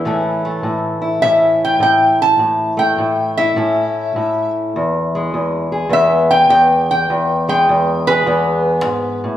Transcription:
0.00 0.78 E4 medium
0.05 0.63 A2 medium
0.05 3.55 E3 medium
0.05 0.45 A3 medium
0.05 1.21 C#4 medium
0.45 2.38 A3 medium
0.63 1.22 A2 medium
1.02 3.38 E4 medium
1.22 1.79 A2 medium
1.22 2.37 C#4 medium
1.22 1.60 E5 loud
1.65 1.81 G5 medium
1.80 2.38 A2 medium
1.80 2.19 G5 medium
2.22 2.78 A5 medium
2.39 2.97 A2 medium
2.77 4.71 A3 medium
2.77 3.35 G5 medium
2.98 3.55 A2 medium
3.37 5.72 E4 medium
3.37 4.51 E5 loud
3.56 4.15 A2 medium
3.56 4.72 C#4 medium
4.16 4.74 A2 medium
4.76 5.33 E2 medium
5.15 7.07 G#3 medium
5.34 5.89 E2 medium
5.72 7.07 G#4 medium
5.89 6.48 E2 medium
5.89 8.26 B3 medium
5.89 6.30 E5 loud
6.31 6.49 G5 medium
6.49 7.08 E2 medium
6.49 6.88 G5 medium
6.91 7.47 G5 medium
7.10 7.68 E2 medium
7.49 9.36 G#3 medium
7.49 8.05 G5 medium
7.69 8.25 E2 medium
8.07 9.36 G#4 medium
8.07 9.20 B4 loud
8.26 8.84 E2 medium
8.26 9.36 B3 medium
8.85 9.24 G#2 medium
9.24 9.36 A2 medium

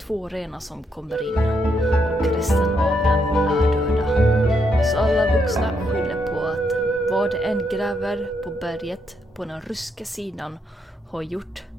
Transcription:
1.09 1.24 B4 medium
1.23 1.81 A4 medium
1.35 1.90 A2 medium
1.35 1.64 E4 medium
1.35 1.64 A4 medium
1.35 1.65 C#5 medium
1.35 1.63 E5 medium
1.35 1.64 A5 medium
1.35 bombo low medium
1.64 2.09 A3 soft
1.64 2.10 C#4 soft
1.64 1.78 E4 soft
1.64 2.10 E4 soft
1.64 1.77 A4 soft
1.64 1.77 E5 soft
1.64 1.76 A5 soft
1.64 bombo low medium
1.77 1.91 E4 soft
1.77 1.91 A4 soft
1.77 2.21 B4 medium
1.77 1.92 A5 soft
1.77 bombo low soft
1.92 2.47 E2 medium
1.92 2.19 E4 medium
1.92 2.19 A4 medium
1.92 2.20 C#5 medium
1.92 2.18 E5 medium
1.92 2.20 A5 medium
1.92 bombo low medium
2.19 2.42 A3 soft
2.19 2.42 C#4 soft
2.19 2.42 E4 medium
2.19 2.34 E4 medium
2.19 2.34 A4 medium
2.19 2.47 A4 medium
2.19 2.34 E5 medium
2.19 2.33 A5 medium
2.19 bombo low medium
2.35 2.49 E4 soft
2.35 2.49 A4 soft
2.35 2.49 A5 soft
2.48 3.03 G2 medium
2.48 2.77 G4 medium
2.48 2.75 B4 medium
2.48 2.76 B4 medium
2.48 2.77 D5 medium
2.48 2.76 G5 medium
2.48 2.77 B5 medium
2.48 bombo low medium
2.76 3.21 G3 soft
2.76 3.22 B3 soft
2.76 3.22 D4 soft
2.76 2.90 B4 soft
2.76 3.29 D5 medium
2.76 2.90 D5 medium
2.76 2.91 G5 medium
2.76 2.89 B5 medium
2.76 bombo low medium
2.90 3.03 B4 soft
2.90 3.04 D5 soft
2.90 3.04 B5 medium
3.04 3.58 D3 medium
3.04 3.32 G4 medium
3.04 3.32 B4 medium
3.04 3.33 D5 medium
3.04 3.32 G5 medium
3.04 3.33 B5 medium
3.04 bombo low medium
3.31 3.54 G3 soft
3.31 3.55 B3 soft
3.31 3.55 D4 soft
3.31 3.47 B4 medium
3.31 3.47 D5 medium
3.31 3.47 G5 soft
3.31 bombo low medium
3.35 3.46 B5 medium
3.47 4.00 A4 medium
3.47 3.61 B4 soft
3.47 3.60 D5 soft
3.47 3.61 B5 soft
3.59 4.14 D3 medium
3.59 3.88 A4 medium
3.59 3.89 D5 medium
3.59 3.90 F#5 medium
3.59 bombo low medium
3.87 4.33 A3 soft
3.87 4.33 D4 soft
3.87 4.34 F#4 soft
3.87 4.03 A4 soft
3.87 4.03 D5 medium
3.87 4.01 F#5 soft
3.87 bombo low medium
4.02 4.50 B4 medium
4.02 4.15 D5 soft
4.02 4.15 F#5 soft
4.02 bombo low soft
4.16 4.71 A2 medium
4.16 4.41 A4 medium
4.16 4.42 D5 medium
4.16 4.43 F#5 medium
4.16 bombo low medium
4.43 4.67 A3 soft
4.43 4.68 D4 soft
4.43 4.68 F#4 soft
4.43 4.58 A4 soft
4.43 4.57 D5 medium
4.43 4.55 F#5 medium
4.43 bombo low medium
4.48 4.75 E5 medium
4.56 4.70 D5 soft
4.56 4.72 F#5 soft
4.72 5.28 B2 medium
4.72 4.98 B4 medium
4.72 4.99 D5 medium
4.72 5.00 F#5 medium
4.72 bombo low medium
4.77 5.01 D5 medium
4.99 5.46 B3 soft
4.99 5.46 D4 soft
4.99 5.46 F#4 soft
4.99 5.14 B4 soft
4.99 5.13 D5 soft
4.99 5.12 F#5 medium
4.99 bombo low medium
5.05 5.55 D5 medium
5.13 5.28 F#5 soft
5.13 bombo low soft
5.28 5.84 F#2 medium
5.28 5.55 B4 medium
5.28 5.56 D5 medium
5.28 5.56 F#5 medium
5.28 bombo low medium
5.56 5.79 B3 soft
5.56 5.80 D4 soft
5.56 5.80 F#4 soft
5.56 5.71 B4 soft
5.56 5.70 D5 medium
5.56 5.68 F#5 medium
5.56 bombo rim soft
5.56 bombo low medium
5.69 9.48 B2 soft
5.69 5.85 D5 soft
5.69 5.84 F#5 medium
5.80 9.51 F#3 soft
5.80 9.56 B4 medium
5.80 bombo low medium
5.85 9.55 B3 soft
5.85 8.84 B4 medium
5.85 9.60 D5 medium
5.92 9.57 D4 soft
5.92 9.63 F#5 medium
5.99 9.61 F#4 medium

